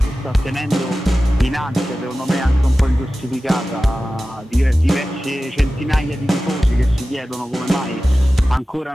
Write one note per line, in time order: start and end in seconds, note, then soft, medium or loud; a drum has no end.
0.00 kick loud
0.00 closed hi-hat medium
0.35 kick medium
0.35 closed hi-hat medium
0.54 closed hi-hat soft
0.70 snare loud
0.70 closed hi-hat medium
0.91 snare soft
1.05 1.37 A#1 medium
1.05 snare loud
1.05 closed hi-hat medium
1.25 closed hi-hat soft
1.40 kick medium
1.40 closed hi-hat medium
1.75 snare medium
1.75 closed hi-hat medium
2.11 open hi-hat medium
2.28 snare loud
2.28 closed hi-hat medium
2.45 2.76 C2 loud
2.63 open hi-hat medium
2.79 2.96 C2 loud
2.79 kick loud
2.79 closed hi-hat medium
3.14 closed hi-hat medium
3.33 closed hi-hat soft
3.49 snare loud
3.49 closed hi-hat medium
3.67 closed hi-hat soft
3.84 kick medium
3.84 closed hi-hat medium
4.19 closed hi-hat medium
4.53 4.71 C2 loud
4.53 closed hi-hat medium
4.72 4.87 D#2 loud
4.72 closed hi-hat soft
4.89 snare loud
4.89 closed hi-hat medium
5.24 closed hi-hat medium
5.42 closed hi-hat soft
5.58 kick loud
5.58 closed hi-hat medium
5.93 kick medium
5.93 closed hi-hat medium
6.12 closed hi-hat soft
6.29 snare loud
6.29 closed hi-hat medium
6.48 snare medium
6.63 6.94 A#1 medium
6.63 kick medium
6.63 closed hi-hat medium
6.83 closed hi-hat soft
6.98 closed hi-hat medium
7.33 closed hi-hat medium
7.53 snare soft
7.68 snare loud
7.68 closed hi-hat medium
8.03 8.35 C2 loud
8.03 open hi-hat medium
8.38 8.55 C2 loud
8.38 kick loud
8.38 closed hi-hat loud